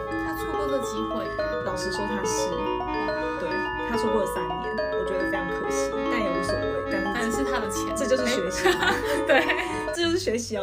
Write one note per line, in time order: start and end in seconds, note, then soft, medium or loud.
0.00 0.16 C#5 medium
0.00 0.16 C#6 medium
0.07 0.27 G#4 medium
0.11 0.30 E4 medium
0.11 0.30 A6 medium
0.26 0.44 G#5 medium
0.26 0.44 C#6 medium
0.37 0.57 G#4 medium
0.37 0.58 A4 medium
0.37 0.58 E6 medium
0.53 0.72 G#4 loud
0.53 0.72 C#6 medium
0.66 0.86 G#4 medium
0.66 0.86 C#5 medium
0.66 0.87 E6 medium
0.82 1.01 A4 medium
0.82 1.01 D#6 medium
0.96 1.15 E4 medium
0.96 1.16 G#4 soft
0.96 1.10 C#6 loud
1.10 1.29 E5 medium
1.10 1.29 C#6 medium
1.25 1.43 G#4 medium
1.25 1.43 A6 medium
1.38 1.59 D#4 soft
1.38 1.57 D#5 loud
1.38 1.57 F#6 medium
1.52 1.71 B4 medium
1.52 1.71 D#6 medium
1.67 1.89 D#4 medium
1.67 1.85 C#5 medium
1.81 1.99 F#4 medium
1.81 2.00 A6 loud
1.94 2.19 D#4 medium
1.94 2.13 A5 medium
1.94 2.14 B5 medium
2.09 2.28 B4 medium
2.09 2.28 D#6 medium
2.23 2.48 D#4 medium
2.23 2.42 A4 loud
2.23 2.42 B5 loud
2.38 2.56 C#5 loud
2.38 2.56 D#6 medium
2.52 2.70 B4 medium
2.52 2.71 C#6 medium
2.57 2.78 D#4 medium
2.66 2.84 F#4 medium
2.66 2.79 B5 loud
2.80 2.99 F#5 medium
2.80 2.99 B5 medium
2.87 3.07 D#4 medium
2.94 3.13 A4 medium
2.94 3.13 A6 medium
3.08 3.27 D#5 loud
3.08 3.27 F#6 loud
3.16 3.37 D#4 medium
3.22 3.41 B4 medium
3.22 3.41 D#6 medium
3.37 3.55 C#5 medium
3.45 3.66 D#4 medium
3.50 3.69 F#4 medium
3.50 3.70 A6 loud
3.65 3.84 A5 medium
3.65 3.84 B5 medium
3.75 3.96 D#4 medium
3.79 3.98 B4 medium
3.79 3.98 D#6 medium
3.94 4.12 A4 loud
3.94 4.12 B5 loud
4.04 4.25 D#4 medium
4.04 4.26 C#5 medium
4.04 4.26 D#6 medium
4.22 4.40 B4 medium
4.22 4.40 C#6 medium
4.34 4.55 D#4 soft
4.34 4.54 F#4 medium
4.34 4.49 B5 loud
4.50 4.68 F#5 medium
4.50 4.68 B5 medium
4.64 4.83 A4 medium
4.64 4.83 A6 medium
4.78 4.99 C#4 soft
4.78 4.97 D#5 loud
4.78 4.97 G#6 loud
4.92 5.11 A4 loud
4.92 5.11 E6 medium
5.06 5.29 C#4 medium
5.06 5.25 C#5 medium
5.20 5.39 E4 medium
5.20 5.39 A6 loud
5.34 5.58 C#4 medium
5.34 5.53 G#5 medium
5.34 5.53 C#6 medium
5.49 5.67 A4 medium
5.49 5.67 E6 medium
5.64 5.87 C#4 medium
5.64 5.82 G#4 loud
5.77 5.96 C#5 medium
5.77 5.96 E6 medium
5.92 6.17 C#4 loud
5.92 6.10 A4 medium
5.92 6.10 D#6 medium
6.06 6.24 E4 medium
6.06 6.19 C#6 loud
6.20 6.39 E5 medium
6.20 6.38 C#6 medium
6.25 6.46 C#4 medium
6.34 6.52 G#4 medium
6.34 6.53 A6 medium
6.49 6.67 D#5 loud
6.49 6.67 G#6 loud
6.55 6.76 C#4 medium
6.62 6.81 A4 loud
6.62 6.81 E6 medium
6.77 6.95 C#5 medium
6.85 7.06 C#4 medium
6.90 7.09 E4 medium
6.90 7.09 A6 loud
7.05 7.23 G#5 medium
7.05 7.23 C#6 medium
7.15 7.36 C#4 medium
7.15 7.37 A4 medium
7.19 7.37 E6 medium
7.34 7.52 G#4 loud
7.44 7.65 C#4 medium
7.44 7.66 C#5 loud
7.44 7.66 E6 medium
7.62 7.80 A4 medium
7.62 7.80 D#6 medium
7.74 7.95 C#4 soft
7.74 7.94 E4 medium
7.74 7.89 C#6 loud
7.90 8.08 E5 medium
7.90 8.08 C#6 medium
8.04 8.22 G#4 medium
8.04 8.22 A6 medium
8.17 8.38 D#4 soft
8.17 8.37 D#5 loud
8.17 8.37 F#6 loud
8.32 8.51 B4 loud
8.32 8.51 D#6 medium
8.46 8.68 D#4 medium
8.46 8.65 C#5 medium
8.60 8.79 F#4 medium
8.60 8.79 A6 medium
8.74 8.98 D#4 medium
8.74 8.93 A5 medium
8.74 8.93 B5 medium
8.89 9.07 B4 medium
8.89 9.07 D#6 medium
9.03 9.27 D#4 medium
9.03 9.21 A4 loud
9.17 9.35 C#5 medium
9.17 9.36 D#6 medium
9.31 9.50 B4 medium
9.31 9.50 C#6 medium
9.36 9.57 D#4 medium
9.45 9.64 F#4 medium
9.45 9.59 B5 loud
9.59 9.78 F#5 medium
9.59 9.78 B5 medium
9.66 9.87 D#4 medium
9.73 9.92 A4 medium
9.73 9.92 A6 medium
9.87 9.95 D#5 medium
9.87 9.95 F#6 medium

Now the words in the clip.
他错过这机会耶。老实说，他是。哇，对，他错过了三年，我觉得非常可惜，但也无所谓。但是，但是他的钱，这就是学习对，这就是学习啊！